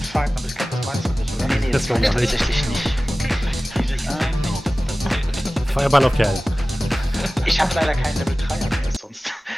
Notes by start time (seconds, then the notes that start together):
0.04 closed hi-hat, tambourine
0.15 B2, kick, closed hi-hat, tambourine
0.26 E1, closed hi-hat, mid tom, tambourine
0.37 E1, open hi-hat, ride
0.49 closed hi-hat, tambourine
0.60 G3, clap, closed hi-hat, mid tom, tambourine
0.71 B2, closed hi-hat, tambourine
0.82 E2, open hi-hat, ride
0.94 G2, closed hi-hat, mid tom, tambourine
1.05 E2, kick, closed hi-hat, mid tom, tambourine
1.17 E1 E2, closed hi-hat, tambourine
1.28 E1 G2, open hi-hat, ride
1.39 E1 G2, closed hi-hat, mid tom, tambourine
1.50 E2, kick, clap, closed hi-hat, tambourine
1.62 E1 E2, closed hi-hat, tambourine
1.73 E1 E2, open hi-hat, mid tom, ride
1.79 closed hi-hat
1.85 closed hi-hat, tambourine
1.95 B2, kick, closed hi-hat, tambourine
2.07 E1, clap, closed hi-hat, mid tom, tambourine
2.18 E1, open hi-hat, ride
2.30 closed hi-hat, tambourine
2.40 A2, kick, clap, closed hi-hat, mid tom, tambourine
2.52 E1 D3, closed hi-hat, tambourine
2.63 E1 G2, open hi-hat, ride
2.75 E2, closed hi-hat, mid tom, tambourine
2.85 E2, kick, closed hi-hat, tambourine
2.97 E1 E2, clap, closed hi-hat, tambourine
3.08 E1 G2, open hi-hat, mid tom, ride
3.20 E1 G2, closed hi-hat, tambourine
3.31 E2, kick, clap, closed hi-hat, tambourine
3.42 E1 E2, closed hi-hat, mid tom, tambourine
3.53 E1 E2, open hi-hat, ride
3.59 closed hi-hat
3.65 closed hi-hat, tambourine
3.76 B2, kick, closed hi-hat, mid tom, tambourine
3.87 E1, closed hi-hat, tambourine
3.98 E1, open hi-hat, ride
4.10 closed hi-hat, mid tom, tambourine
4.21 A2, kick, clap, closed hi-hat, tambourine
4.32 E1 D3, closed hi-hat, tambourine
4.43 E1 G2, open hi-hat, mid tom, ride
4.55 E2, closed hi-hat, tambourine
4.66 E2, kick, closed hi-hat, tambourine
4.78 E1 E2, closed hi-hat, mid tom, tambourine
4.89 E1 G2, open hi-hat, ride
5.00 E1 G2, closed hi-hat, tambourine
5.11 E2, kick, clap, closed hi-hat, mid tom, tambourine
5.23 E1 E2, closed hi-hat, tambourine
5.34 E1 E2, open hi-hat, ride
5.40 closed hi-hat
5.45 closed hi-hat, mid tom, tambourine
5.56 B2, kick, closed hi-hat, tambourine
5.68 E1, clap, closed hi-hat, tambourine
5.79 E1, open hi-hat, mid tom, ride
5.90 closed hi-hat, tambourine
6.01 A2, kick, clap, closed hi-hat, tambourine
6.13 E1 D3, closed hi-hat, mid tom, tambourine
6.24 E1 G2, open hi-hat, ride
6.36 E2, closed hi-hat, tambourine
6.46 E2, kick, closed hi-hat, mid tom, tambourine
6.58 E1 E2, clap, closed hi-hat, tambourine
6.69 E1 G2, open hi-hat, ride
6.81 E1 G2, closed hi-hat, mid tom, tambourine
6.92 E2, kick, clap, closed hi-hat, tambourine
7.03 E1 E2, closed hi-hat, tambourine
7.14 E1 E2, open hi-hat, mid tom, ride
7.20 closed hi-hat
7.26 closed hi-hat, tambourine
7.37 B2, kick, closed hi-hat, tambourine
7.48 E1, closed hi-hat, mid tom, tambourine
7.59 E1, open hi-hat, ride
7.71 E2, closed hi-hat, tambourine
7.82 E3, kick, clap, closed hi-hat, mid tom, tambourine
7.93 E1 B2, closed hi-hat, tambourine
8.04 E1 E2, open hi-hat, ride
8.16 E2, closed hi-hat, mid tom, tambourine
8.27 E2, kick, closed hi-hat, mid tom, tambourine
8.39 E1 E2, closed hi-hat, tambourine
8.49 E1 G2, open hi-hat, ride
8.61 E1 G2, closed hi-hat, mid tom, tambourine
8.72 E2, kick, clap, closed hi-hat, tambourine
8.84 E1 E2, closed hi-hat, tambourine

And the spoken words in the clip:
Feinden, aber ich glaube, das meinst du nicht, oder? Nee, nee, Das das war meine ich nicht. tatsächlich nicht. Okay, das, das zählt Ähm. nicht. Das, das zählt nicht. Feuerball auf Kerl. Ich habe leider keinen Level 3er mehr sonst.